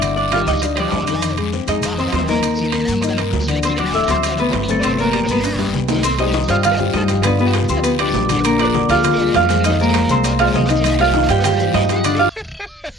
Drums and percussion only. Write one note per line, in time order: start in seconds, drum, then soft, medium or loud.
0.02 high conga soft
0.02 high timbale medium
0.02 long guiro medium
0.02 maracas medium
0.17 high conga soft
0.17 maracas soft
0.32 high conga medium
0.32 high timbale medium
0.32 low timbale medium
0.32 short guiro medium
0.32 maracas soft
0.47 high conga soft
0.47 short guiro medium
0.47 maracas medium
0.62 high conga soft
0.62 high timbale medium
0.62 long guiro medium
0.62 maracas medium
0.77 high conga soft
0.77 high timbale medium
0.77 maracas soft
0.92 high conga medium
0.92 low timbale medium
0.92 short guiro medium
0.92 maracas soft
1.07 high timbale medium
1.07 short guiro medium
1.07 maracas medium
1.22 high conga soft
1.22 high timbale medium
1.22 long guiro medium
1.22 maracas medium
1.37 high conga soft
1.37 high timbale medium
1.37 maracas soft
1.52 high conga medium
1.52 low timbale medium
1.52 short guiro medium
1.52 maracas soft
1.67 high conga soft
1.67 high timbale medium
1.67 short guiro medium
1.67 maracas medium
1.83 high conga soft
1.83 high timbale medium
1.83 long guiro medium
1.83 maracas medium
1.98 high conga soft
1.98 maracas soft
2.12 high conga medium
2.12 high timbale medium
2.12 low timbale medium
2.12 short guiro medium
2.12 maracas soft
2.28 high conga medium
2.28 short guiro medium
2.28 maracas medium
2.43 high timbale medium
2.43 long guiro medium
2.43 maracas medium
2.58 high conga soft
2.58 maracas soft
2.72 high conga medium
2.72 high timbale medium
2.72 low timbale medium
2.72 short guiro medium
2.72 maracas soft
2.88 high conga soft
2.88 short guiro medium
2.88 maracas medium
3.02 high conga soft
3.02 high timbale medium
3.02 long guiro medium
3.02 maracas medium
3.18 high conga soft
3.18 high timbale medium
3.18 maracas soft
3.33 high conga medium
3.33 low timbale medium
3.33 short guiro medium
3.33 maracas soft
3.48 high timbale medium
3.48 short guiro medium
3.48 maracas medium
3.63 high conga soft
3.63 high timbale medium
3.63 long guiro medium
3.63 maracas medium
3.78 high conga soft
3.78 high timbale medium
3.78 maracas soft
3.92 high conga medium
3.92 low timbale medium
3.92 short guiro medium
3.92 maracas soft
4.08 high timbale medium
4.08 short guiro medium
4.08 maracas medium
4.23 high conga soft
4.23 high timbale medium
4.23 long guiro medium
4.23 maracas medium
4.38 high conga soft
4.38 maracas soft
4.53 high conga medium
4.53 high timbale medium
4.53 low timbale medium
4.53 short guiro medium
4.53 maracas soft
4.68 high conga medium
4.68 short guiro medium
4.68 maracas medium
4.83 high conga soft
4.83 high timbale medium
4.83 long guiro medium
4.83 maracas medium
4.98 high conga soft
4.98 maracas soft
5.13 high conga medium
5.13 high timbale medium
5.13 low timbale medium
5.13 short guiro medium
5.13 maracas soft
5.28 short guiro medium
5.28 maracas medium
5.43 high conga soft
5.43 high timbale medium
5.43 long guiro medium
5.43 maracas medium
5.59 high conga soft
5.59 high timbale medium
5.59 maracas soft
5.74 high conga medium
5.74 short guiro medium
5.74 maracas soft
5.88 low timbale medium
5.88 short guiro medium
5.88 maracas medium
6.03 high timbale medium
6.03 long guiro medium
6.03 maracas medium
6.18 high conga soft
6.18 high timbale medium
6.18 maracas soft
6.34 high conga loud
6.34 low timbale medium
6.34 short guiro medium
6.34 maracas soft
6.48 high timbale medium
6.48 short guiro medium
6.48 maracas medium
6.63 high conga soft
6.63 low conga medium
6.63 high timbale medium
6.63 long guiro medium
6.63 maracas medium
6.80 high conga soft
6.80 low conga medium
6.80 maracas soft
6.93 high conga medium
6.93 high timbale medium
6.93 low timbale medium
6.93 short guiro medium
6.93 maracas soft
7.08 high conga medium
7.08 high timbale medium
7.08 short guiro medium
7.08 maracas medium
7.23 high conga soft
7.23 high timbale medium
7.23 long guiro medium
7.23 maracas medium
7.39 maracas soft
7.53 high conga medium
7.53 high timbale medium
7.53 low timbale medium
7.53 short guiro medium
7.53 maracas soft
7.69 high conga soft
7.69 short guiro medium
7.69 maracas medium
7.84 high conga soft
7.84 high timbale medium
7.84 long guiro medium
7.84 maracas medium
7.99 high conga soft
7.99 high timbale loud
7.99 maracas soft
8.14 high conga medium
8.14 low timbale medium
8.14 short guiro medium
8.14 maracas soft
8.29 high conga medium
8.29 high timbale medium
8.29 short guiro medium
8.29 maracas medium
8.44 high conga soft
8.44 high timbale medium
8.44 long guiro medium
8.44 maracas medium
8.59 high conga soft
8.59 high timbale medium
8.59 maracas soft
8.74 high conga medium
8.74 low timbale medium
8.74 short guiro medium
8.74 maracas soft
8.89 high conga soft
8.89 high timbale medium
8.89 short guiro medium
8.89 maracas medium
9.04 high conga soft
9.04 low conga medium
9.04 high timbale loud
9.04 long guiro medium
9.04 maracas medium
9.19 high conga soft
9.19 maracas soft
9.34 high conga medium
9.34 high timbale medium
9.34 low timbale medium
9.34 short guiro medium
9.34 maracas soft
9.49 high conga medium
9.49 high timbale medium
9.49 short guiro medium
9.49 maracas medium
9.64 high conga soft
9.64 high timbale medium
9.64 long guiro medium
9.64 maracas medium
9.79 maracas soft
9.94 high conga loud
9.94 high timbale medium
9.94 low timbale medium
9.94 short guiro medium
9.94 maracas soft
10.09 high conga soft
10.09 short guiro medium
10.09 maracas medium
10.24 high conga soft
10.24 high timbale medium
10.24 long guiro medium
10.24 maracas medium
10.39 high conga soft
10.39 high timbale medium
10.39 maracas soft
10.54 high conga medium
10.54 low timbale medium
10.54 short guiro medium
10.54 maracas soft
10.69 high conga medium
10.69 high timbale medium
10.69 short guiro medium
10.69 maracas medium
10.84 high conga soft
10.84 high timbale medium
10.84 long guiro medium
10.84 maracas medium
10.99 high conga soft
10.99 high timbale medium
10.99 maracas soft
11.14 high conga medium
11.14 low timbale medium
11.14 short guiro medium
11.14 maracas soft
11.29 high timbale medium
11.29 short guiro medium
11.29 maracas medium
11.44 high conga soft
11.44 low conga medium
11.44 high timbale medium
11.44 long guiro medium
11.44 maracas medium
11.59 high conga soft
11.59 maracas soft
11.74 high conga medium
11.74 high timbale medium
11.74 low timbale medium
11.74 short guiro medium
11.74 maracas soft
11.89 high conga medium
11.89 high timbale medium
11.89 short guiro medium
11.89 maracas medium
12.04 high timbale medium
12.04 long guiro medium
12.04 maracas medium
12.20 maracas soft